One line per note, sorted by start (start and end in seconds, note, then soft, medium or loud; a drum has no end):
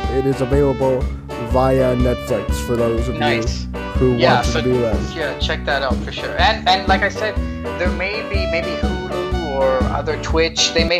0.00 0.33 G4 loud
0.00 kick loud
0.00 cross-stick loud
0.00 closed hi-hat medium
0.04 0.46 C#2 loud
0.31 0.44 G3 medium
0.31 0.44 B3 medium
0.31 0.43 D4 medium
0.31 0.44 D4 medium
0.31 0.55 F#4 loud
0.31 0.43 G4 medium
0.31 0.45 G4 medium
0.31 0.43 B4 medium
0.31 0.43 D5 medium
0.31 closed hi-hat medium
0.52 0.94 D2 loud
0.52 0.82 A4 loud
0.52 kick loud
0.52 closed hi-hat medium
0.80 0.93 F#3 medium
0.80 0.93 A3 medium
0.80 0.91 D4 medium
0.80 0.94 D4 medium
0.80 0.92 F#4 medium
0.80 0.94 F#4 medium
0.80 0.92 A4 medium
0.80 0.92 D5 loud
0.80 closed hi-hat loud
1.01 1.43 C#2 medium
1.01 kick loud
1.01 cross-stick loud
1.01 closed hi-hat medium
1.29 1.42 F#3 medium
1.29 1.43 A3 medium
1.29 1.40 D4 medium
1.29 1.43 D4 medium
1.29 1.41 F#4 medium
1.29 1.51 A4 loud
1.29 1.41 A4 medium
1.29 1.41 D5 loud
1.29 closed hi-hat loud
1.33 1.43 F#4 medium
1.50 1.92 B1 medium
1.50 1.80 C#5 loud
1.50 kick loud
1.50 closed hi-hat medium
1.78 1.91 F#3 medium
1.78 1.91 A3 loud
1.78 1.89 D4 loud
1.78 1.91 D4 medium
1.78 1.89 F#4 medium
1.78 1.92 F#4 medium
1.78 1.89 A4 medium
1.78 1.90 D5 loud
1.78 2.30 D5 loud
1.78 closed hi-hat medium
1.99 2.41 C#2 medium
1.99 kick loud
1.99 cross-stick loud
1.99 closed hi-hat medium
2.27 2.40 F#3 medium
2.27 2.40 A3 medium
2.27 2.38 D4 medium
2.27 2.40 D4 medium
2.27 2.38 F#4 medium
2.27 2.41 F#4 medium
2.27 2.39 A4 medium
2.27 2.49 C#5 loud
2.27 2.39 D5 loud
2.27 closed hi-hat medium
2.49 2.90 D2 loud
2.49 2.81 B4 loud
2.49 kick loud
2.49 closed hi-hat medium
2.76 2.89 G3 medium
2.76 2.89 B3 loud
2.76 2.87 D4 medium
2.76 2.89 D4 medium
2.76 2.87 G4 medium
2.76 2.90 G4 loud
2.76 2.87 B4 medium
2.76 3.00 C#5 loud
2.76 2.88 D5 loud
2.76 closed hi-hat medium
2.97 3.39 C#2 medium
2.97 3.47 D5 medium
2.97 kick loud
2.97 cross-stick loud
2.97 closed hi-hat medium
3.25 3.37 G3 medium
3.25 3.38 B3 medium
3.25 3.36 D4 medium
3.25 3.38 D4 medium
3.25 3.36 G4 medium
3.25 3.38 G4 medium
3.25 3.36 B4 medium
3.25 3.36 D5 loud
3.25 cross-stick medium
3.25 closed hi-hat loud
3.46 3.88 B1 medium
3.46 kick loud
3.46 closed hi-hat medium
3.73 3.86 G3 medium
3.73 3.86 B3 loud
3.73 3.85 D4 medium
3.73 3.86 D4 medium
3.73 3.85 G4 medium
3.73 3.87 G4 loud
3.73 3.85 B4 medium
3.73 3.97 B4 loud
3.73 3.85 D5 loud
3.73 closed hi-hat medium
3.95 4.36 C#2 loud
3.95 4.23 C#5 loud
3.95 kick loud
3.95 snare medium
4.11 mid tom medium
4.22 4.34 G3 medium
4.22 4.35 B3 medium
4.22 4.34 D4 medium
4.22 4.35 D4 medium
4.22 4.34 G4 medium
4.22 4.35 G4 medium
4.22 4.34 B4 medium
4.22 4.69 D5 loud
4.22 4.34 D5 loud
4.28 snare loud
4.44 4.85 D2 loud
4.44 kick loud
4.44 crash medium
4.71 4.83 F#3 medium
4.71 4.83 A3 medium
4.71 4.82 D4 medium
4.71 4.84 D4 medium
4.71 4.82 F#4 medium
4.71 4.84 F#4 medium
4.71 4.82 A4 medium
4.71 4.94 A4 loud
4.71 4.82 D5 loud
4.71 closed hi-hat loud
4.92 5.34 C#2 medium
4.92 5.25 F#4 loud
4.92 kick loud
4.92 snare loud
4.92 closed hi-hat medium
5.19 5.32 F#3 medium
5.19 5.32 A3 medium
5.19 5.31 D4 medium
5.19 5.32 D4 medium
5.19 5.31 F#4 medium
5.19 5.33 F#4 loud
5.19 5.31 A4 medium
5.19 5.41 A4 loud
5.19 5.32 D5 loud
5.19 closed hi-hat loud
5.41 5.83 B1 loud
5.41 6.15 F#4 medium
5.41 kick loud
5.41 closed hi-hat medium
5.68 5.81 F#3 loud
5.68 5.81 A3 loud
5.68 5.79 D4 medium
5.68 5.82 D4 loud
5.68 5.80 F#4 medium
5.68 5.82 F#4 medium
5.68 5.80 A4 medium
5.68 5.80 D5 loud
5.68 closed hi-hat medium
5.90 6.32 C#2 medium
5.90 kick loud
5.90 snare loud
5.90 closed hi-hat medium
6.17 6.30 F#3 medium
6.17 6.30 A3 medium
6.17 6.28 D4 medium
6.17 6.30 D4 medium
6.17 6.28 F#4 medium
6.17 6.31 F#4 medium
6.17 6.29 A4 medium
6.17 6.29 D5 loud
6.17 closed hi-hat loud
6.39 6.81 D2 loud
6.39 kick loud
6.39 closed hi-hat medium
6.66 6.78 G3 medium
6.66 6.79 B3 medium
6.66 6.77 D4 medium
6.66 6.79 D4 medium
6.66 6.77 G4 medium
6.66 6.79 G4 medium
6.66 6.78 B4 medium
6.66 6.78 D5 loud
6.66 closed hi-hat medium
6.87 7.29 G2 medium
6.87 7.01 A4 medium
6.87 kick loud
6.87 snare loud
6.87 closed hi-hat medium
7.14 7.27 G3 medium
7.14 7.28 B3 medium
7.14 7.26 D4 medium
7.14 7.28 D4 medium
7.14 7.26 G4 medium
7.14 7.28 G4 medium
7.14 7.26 B4 medium
7.14 7.39 B4 medium
7.14 7.27 D5 loud
7.14 closed hi-hat loud
7.36 7.85 E2 loud
7.36 7.66 C#5 medium
7.36 kick loud
7.36 closed hi-hat medium
7.64 7.76 G3 loud
7.64 7.77 B3 loud
7.64 7.75 D4 medium
7.64 7.77 D4 loud
7.64 7.75 G4 medium
7.64 7.77 G4 loud
7.64 7.75 B4 medium
7.64 8.15 B4 loud
7.64 7.76 D5 loud
7.64 closed hi-hat medium
7.85 8.27 D2 loud
7.85 kick loud
7.85 snare loud
7.85 closed hi-hat medium
8.12 8.25 G3 medium
8.12 8.25 B3 medium
8.12 8.24 D4 medium
8.12 8.26 D4 medium
8.12 8.24 G4 medium
8.12 8.26 G4 medium
8.12 8.24 B4 medium
8.12 8.36 C#5 loud
8.12 8.24 D5 loud
8.12 open hi-hat medium
8.34 8.76 D2 loud
8.34 8.61 E5 loud
8.34 kick loud
8.34 closed hi-hat loud
8.61 8.74 F#3 medium
8.61 8.74 A3 medium
8.61 8.73 D4 loud
8.61 8.74 D4 medium
8.61 8.73 F#4 medium
8.61 8.75 F#4 loud
8.61 8.73 A4 medium
8.61 8.81 D5 loud
8.61 8.73 D5 loud
8.61 closed hi-hat medium
8.83 9.24 C#2 loud
8.83 9.12 F#5 loud
8.83 kick loud
8.83 snare loud
8.83 closed hi-hat medium
9.10 9.23 F#3 loud
9.10 9.23 A3 loud
9.10 9.21 D4 loud
9.10 9.23 D4 loud
9.10 9.22 F#4 medium
9.10 9.24 F#4 medium
9.10 9.22 A4 medium
9.10 9.22 D5 loud
9.10 9.32 D5 loud
9.10 closed hi-hat loud
9.31 9.73 B1 loud
9.31 9.59 F#5 loud
9.31 kick loud
9.31 closed hi-hat medium
9.59 9.72 F#3 medium
9.59 9.73 A3 loud
9.59 9.71 D4 loud
9.59 9.72 D4 loud
9.59 9.71 F#4 medium
9.59 9.73 F#4 loud
9.59 9.71 A4 medium
9.59 9.71 D5 loud
9.59 10.06 F#5 loud
9.59 closed hi-hat medium
9.80 10.30 A1 loud
9.80 kick loud
9.80 snare loud
9.80 closed hi-hat medium
10.08 10.20 F#3 medium
10.08 10.21 A3 medium
10.08 10.19 D4 medium
10.08 10.21 D4 medium
10.08 10.20 F#4 medium
10.08 10.21 F#4 medium
10.08 10.20 A4 medium
10.08 10.20 D5 loud
10.08 open hi-hat medium
10.29 10.71 D2 loud
10.29 kick loud
10.29 closed hi-hat medium
10.57 10.69 G3 medium
10.57 10.70 B3 medium
10.57 10.68 D4 medium
10.57 10.70 D4 medium
10.57 10.69 G4 medium
10.57 10.70 G4 medium
10.57 10.69 B4 medium
10.57 10.69 D5 loud
10.57 10.77 F#5 loud
10.57 closed hi-hat loud
10.77 10.89 B1 loud
10.77 10.89 E5 loud
10.77 kick loud
10.77 snare loud
10.77 closed hi-hat medium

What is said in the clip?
it is available via Netflix for those of Nice. you who Yeah, want so- to do that. Yeah, check that out for sure. And and like I said, there may be maybe Hulu or other Twitch. They may